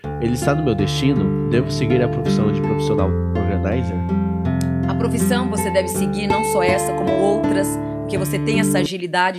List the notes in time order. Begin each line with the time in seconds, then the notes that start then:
0.04 D2
0.42 F4
0.78 D3
1.16 G3
1.53 A2
1.90 F4
2.25 D3 G3
2.63 A4
2.98 F2
3.35 F4
3.72 F3
4.09 G3
4.45 C3
4.83 F4
5.19 F3 G3
5.58 A4
5.94 D2 G3
6.30 A4
6.68 D3 F4
7.07 E4
7.43 A2 D4
8.17 D3
8.53 G3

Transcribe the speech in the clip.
Ele está no meu destino? Devo seguir a profissão de profissional organizer? A profissão você deve seguir não só essa, como outras, porque você tem essa agilidade